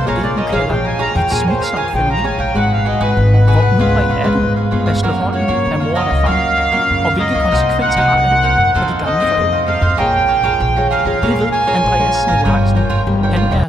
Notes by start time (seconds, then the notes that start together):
0.06 A#1 A#3 F4 G#4 C#5 F5 A#5
0.22 F4 G#4 C#5 D5
0.37 G#4 C#5 D#5 F5 A#5
0.52 A#1 F4 G#4 C#5 F5 A#5
0.69 A#1 F3 F4 G#4 C#5 G5
0.85 C#5 F5 G#5 A#5
0.99 F4 G#4 C#5 F5 A#5
1.13 F2 C#5 F5 G5 A#5
1.31 A#2 A#3 F4 G#4 C#5 F5 G#5 A#5
1.47 F4 G#4 C5 C#5
1.61 G#4 C#5 F5 A#5
1.76 G#4 C#5 F5 G#5 A#5
1.93 A#1 F3 F4 G#4 C#5 G5
2.10 C#5 F5 A#5
2.23 F4 G#4 C#5 F5 G#5 A#5
2.38 A#1 C#5 F5 G5 A#5
2.54 G#1 G#3 D#4 F#4 G#4 B4 F#5
2.73 F5
2.85 F#4 G#4 B4 D#5 F#5
3.00 G#1 D#4 F#4 G#4 B4 F#5
3.17 G#1 D#3
3.33 D#4 F#4 G#4 B4 F#5
3.47 F#4 G#4 B4 F#5
3.62 C2 G#4 B4 F#5
3.79 C#2 C#3 G#3 B3 F4 B4 C#5 F5
4.09 A#1 F4 B4 C#5 F5
4.24 G#3 B3 F4 B4 C#5 F5
4.41 G#1 G#2
4.56 B4 C#5 F5
4.71 G1 G#3 B3 F4 B4 C#5 F5
4.86 B4 C#5 F5
5.03 F#2 F#3 A#3 C#4 F4 F#4 A#4 C#5 F5
5.33 F#4 A#4 C#5 F5
5.48 F#2 A#3 C#4 F4 F#4 A#4 C#5 F5
5.66 F#2 C#3
5.80 A#3 C#4 F4 A#4 C#5 F5
5.95 F#4 A#4 C#5 D#5 F5
6.10 C#2 A#4 C#5 F5
6.26 F#3 A#3 C#4 F4 F#4 A#4 C#5 F5
6.57 F#4 A#4 C#5 F5
6.72 A#3 C#4 F4 F#4 A#4 C#5 F5
6.90 F#2 C#3
7.05 A#4 C#5 F5
7.19 A#3 C#4 F4 F#4 A#4 C#5 D#5 F5
7.34 C#2 A#4 C#5 F5
7.51 C2 C3 A#3 D#4 F#4 A#4 C5 F#5
7.81 D#4 A#4 C5 F#5
7.96 C2 A#3 D#4 F#4 A#4 C5 F#5
8.13 C2 C3
8.30 A#3 D#4 F#4 A#4 C5 F#5
8.43 D#4 A#4 C5 F#5
8.58 F#2 A#4 C5 F#5
8.74 F2 F3 C4 D#4 A4 C5 F5
9.04 D#4 A4 C5 D#5 F5
9.20 C4 D#4 A4 C5 F5
9.37 F2 C3
9.52 A4 C5 F5
9.66 C4 D#4 A4 C5 F5
9.81 F2 A4 C5 F5
9.97 A#1 A#3 F4 G#4 C#5 F5 G5 A#5
10.28 G#4 C#5 F5 A#5
10.43 A#1 F4 G#4 C#5 F5 A#5
10.60 A#1 F3
10.76 F4 G#4 C#5 F5 A#5
10.90 G#4 C#5 F5 A#5
11.05 F2 F4 G#4 C#5 F5 A#5
11.22 A#2 A#3 F4 G#4 C#5 F5 A#5
11.52 G#4 C#5 F5 G#5 A#5
11.67 F4 G#4 C#5 F5 A#5
11.83 A#1 F3
11.99 F4 G#4 C#5 F5 A#5
12.14 G#4 C#5 F5 A#5
12.28 G#1 C#5 F5 A#5
12.45 G1 G3 F4 A#4 C#5 G5
12.75 F4 A#4 C#5 G5
12.89 G1 F4 A#4 C#5 G5
13.07 G1 G3
13.23 F4 A#4 C#5 G5
13.36 F4 A#4 C#5 G5
13.51 E1 D#4 A4 A#4 C#5 G5